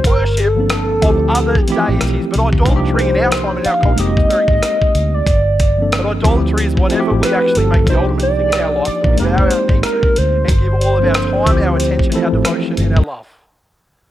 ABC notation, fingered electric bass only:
X:1
M:4/4
L:1/16
Q:"Swing 16ths" 1/4=92
K:Dphr
V:1 name="Fingered electric bass" clef=bass
G,,,6 D,,4 z A,,, =B,,, z C,, D,, | C,,6 z B,,, F,,,2 z _A,,, z2 D,,2 | G,,,6 D,,4 z A,,, z2 G,,,2 | C,,6 z B,,, F,,,2 z _A,,, z2 D,,2 |
G,,,6 D,,4 z A,,, z2 G,,,2 |]